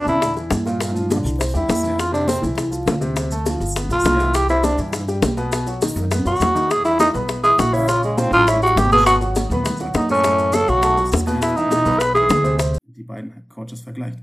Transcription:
0.07 E2 D3 D4 E4, high bongo, high conga, maracas
0.22 high bongo, high conga, maracas
0.37 E3 E4, high bongo, high conga, maracas
0.51 G2, high bongo, low bongo, high conga, maracas
0.66 A#2 A#3, high bongo, high conga, maracas
0.81 A#2 A#3, high bongo, maracas
0.95 F3 F4, high conga, maracas
1.10 D3 D4, high bongo, high conga, maracas
1.25 C2, high bongo, maracas
1.39 C4 C5, high bongo, high conga, maracas
1.54 E2 G3 E4 G4, high bongo, high conga, maracas
1.69 F2, high bongo, low bongo, high conga, maracas
1.83 E3 E4, high bongo, high conga, maracas
1.99 F4, high bongo, high conga, maracas
2.12 C3 C4 D4, high conga, maracas
2.28 C4, high bongo, high conga, maracas
2.42 C2 E3 E4, high bongo, high conga, maracas
2.58 high bongo, high conga, maracas
2.71 F3 F4, high bongo, high conga, maracas
2.86 D2, high bongo, low bongo, high conga, maracas
3.01 C3 C4, high bongo, maracas
3.16 C3 C4, high bongo, high conga, maracas
3.31 A3 A4, high conga, maracas
3.46 F3 F4, high bongo, high conga, maracas
3.60 G1, high bongo, high conga, maracas
3.75 B3 B4, high bongo, high conga, maracas
3.89 B1 F3 F4, high bongo, high conga, maracas
4.04 C2, high bongo, low bongo, high conga, maracas
4.20 E3 E4, high bongo, high conga, maracas
4.34 G4, high bongo, high conga, maracas
4.49 C3 C4 E4, high conga, maracas
4.63 D4, high bongo, high conga, maracas
4.78 G2 E3 E4, high bongo, high conga, maracas
4.93 high bongo, high conga, maracas
5.08 G3 G4, high bongo, high conga, maracas
5.22 B1, high bongo, low bongo, high conga, maracas
5.37 B2 B3, high bongo, maracas
5.52 B2 B3, high bongo, maracas
5.67 F#3 F#4, high conga, maracas
5.82 D#3 D#4, high bongo, high conga, maracas
5.96 F#2, high bongo, maracas
6.11 B3 B4, high bongo, high conga, maracas
6.25 F#2 F#3 F#4, high bongo, high conga, maracas
6.40 E2, high bongo, low bongo, high conga, maracas
6.55 D#3 D#4, high bongo, high conga, maracas
6.71 G#4, high bongo, high conga, maracas
6.85 E3 E4 E5, maracas
6.99 D#4, high bongo, high conga, maracas
7.14 B1 B3 B4 B5, high bongo, high conga, low conga, maracas
7.28 high bongo, high conga, maracas
7.43 E3 E4 G#4 E5, high bongo, high conga, maracas
7.58 A#1 F#4, high bongo, low bongo, high conga, maracas
7.73 C#3 C#4 E4 C#5, high bongo, maracas
7.88 C#3 C#4 F4 C#5, high bongo, high conga, maracas
8.03 G#3, high conga, maracas
8.17 F3 C4 F4 F5, high bongo, high conga, maracas
8.31 A1 F4, high bongo, high conga, maracas
8.47 C#4 E4 C#5 C#6, high bongo, high conga, maracas
8.62 G3 F#4 G4 G5, high bongo, high conga, maracas
8.76 G#1 G4, high bongo, low bongo, high conga, maracas
8.92 B2 B3 G#4 B4, high bongo, high conga, maracas
9.06 F#4, high bongo, high conga, maracas
9.21 F#3 F#4 F#5, high conga, maracas
9.35 high bongo, high conga, maracas
9.50 D#2 B3 B4 B5, high bongo, high conga, low conga, maracas
9.65 high bongo, high conga, low conga, maracas
9.80 F#3 F#4 F#5, high bongo, high conga, maracas
9.94 F#2 D#4, high bongo, low bongo, high conga, maracas
10.09 A2 A3 C#4 A4, high bongo, maracas
10.24 A2 A3 A4, high bongo, maracas
10.38 high conga, maracas
10.52 C#3 C#4 A4 C#5, high bongo, high conga, maracas
10.68 B1 F#4, high bongo, high conga, maracas
10.82 A3 A4 A5, high bongo, high conga, maracas
10.97 F#3 F#4 F#5, high bongo, high conga, maracas
11.12 E2, high bongo, low bongo, high conga, maracas
11.27 B2 B3 B4, high bongo, high conga, maracas
11.42 E4, high bongo, high conga, maracas
11.56 E3 D#4 E4 E5, high conga, maracas
11.71 high bongo, high conga, maracas
11.85 B1 B3 B4 B5, high bongo, high conga, low conga, maracas
11.99 B4, high bongo, maracas
12.14 E3 E4 G#4 E5, high bongo, high conga, maracas
12.29 D2, high bongo, low bongo, high conga, maracas
12.44 C3 C4 C5, high bongo, maracas
12.58 C3 C4 C5, high bongo, maracas
12.74 high conga, maracas

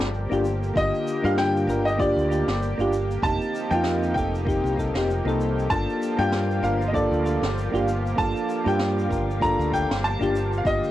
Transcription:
Already playing: F3 A#3 G4 A4 D5
0.00 G1, snare, shaker
0.14 shaker
0.30 G1 A#3 D4 F4 G4, shaker
0.45 shaker
0.63 shaker
0.74 G1 D3 A#3 F4 G4 D#5, kick, shaker
0.94 shaker
1.07 shaker
1.22 G2 A#3 D4 F4 G4 F5, shaker
1.38 G5, snare, shaker
1.57 shaker
1.67 G1 A#3 D4 F4 A#4, shaker
1.85 D#5, shaker
1.97 A#3 D4 F4 G4 D5, kick, shaker
2.16 D2, shaker
2.29 A#3 D4 F4 G4, shaker
2.48 G1, snare, shaker
2.62 shaker
2.78 G1 A#3 D4 F4 G4, shaker
2.93 shaker
3.11 shaker
3.22 F1 F3 A#3 C4 D#4 G4 A5, kick, shaker
3.41 shaker
3.55 shaker
3.71 F2 A#3 C4 D#4 F4 G5, shaker
3.84 snare, shaker
4.03 shaker
4.14 F1 A#3 C4 D#4 A4 G5, kick, shaker
4.35 shaker
4.45 A#3 C4 D#4 G4, kick, shaker
4.64 C2, shaker
4.76 A#3 C4 D#4 A4, kick, shaker
4.94 F1 A#3 C4 D#4 G4, snare, shaker
5.11 shaker
5.25 C2 A#3 C4 D#4 A4, shaker
5.41 shaker
5.59 shaker
5.70 G1 A#3 D4 F4 A4 F5 A5 D6, kick, shaker
5.89 shaker
6.02 shaker
6.17 G2 A#3 D4 F4 G4 G5, shaker
6.32 snare, shaker
6.51 shaker
6.62 G1 A#3 D4 F4 A#4 F5, shaker
6.81 shaker
6.88 D#5
6.93 A#3 D4 F4 A4 D5, kick, shaker
7.11 D2, shaker
7.23 A#3 D4 F4 A4, shaker
7.42 G1, snare, shaker
7.58 shaker
7.72 G1 A#3 D4 F4 G4, shaker
7.88 shaker
8.06 shaker
8.16 G1 A#3 D4 F4 A4 A5, kick, shaker
8.36 shaker
8.49 shaker
8.64 G2 A#3 D4 F4 G4 G5
8.68 shaker
8.79 snare, shaker
8.99 shaker
9.08 G1 A#3 D4 F4 A#4, kick, shaker
9.30 shaker
9.40 A#3 D4 F4 A4 A#5, kick, shaker
9.59 D2, shaker
9.71 A#3 D4 F4 A4 G5, kick, shaker
9.91 G1, snare, shaker
10.04 A5, shaker
10.19 G1 A#3 D4 F4 G4, shaker
10.35 shaker
10.52 shaker
10.58 F5
10.64 G1 D3 A#3 F4 G4 D#5, kick, shaker
10.84 shaker

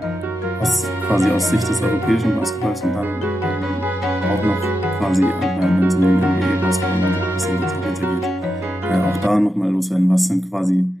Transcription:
0.02 F#2 F3 D#4 F4 A#4 D#5
0.22 F#4 A#4
0.42 F#3 F4 A#4
0.62 D#3 F#4 A#4 F#5
0.82 C#4 A#4
1.01 F#4 A#4 A#5
1.21 C#4 A#4 F#5
1.42 F3 D#4 A#4 D#5
1.62 F#4 A#4
1.82 F#3 F4 A#4
2.02 D#3 F#4 A#4 F#5
2.22 C#4 A#4
2.41 F#4 A#4 A#5
2.62 C#4 F#5
2.81 F#2 F#3 D#4 G#4 B4 C#5
3.01 G#4 B4
3.21 G#3 F#4 G#4 B4
3.41 D#3 G#4 B4 F#5
3.61 C#4 B4
3.82 G#4 B4 G#5
4.02 C#4 B4 F#5
4.21 F#3 D#4 B4 C#5
4.41 G#4 B4
4.60 G#3 F#4 G#4 B4
4.81 D#3 G#4 B4 F#5
5.01 C#4 B4
5.20 G#4 B4 G#5
5.42 C#4 F#5
5.61 F#2 F3 D#4 F4 A#4 D#5
5.81 F#4 A#4
6.02 F#3 F4 A#4
6.21 D#3 F#4 A#4 F#5
6.41 C#4 A#4
6.62 F#4 A#4 A#5
6.82 C#4 A#4 F#5
7.02 F3 D#4 A#4 D#5
7.21 F#4 A#4
7.41 F#3 F4 A#4
7.61 D#3 F#4 A#4 F#5
7.81 C#4 A#4
8.01 F#4 A#4 A#5
8.22 C#4 F#5
8.42 F#2 F3 D#4 F4 B4 C#5
8.62 C#4 G#4 B4
8.82 G#3 F4 G#4 B4
9.02 D#3 G#4 B4 F5
9.21 C#4 B4

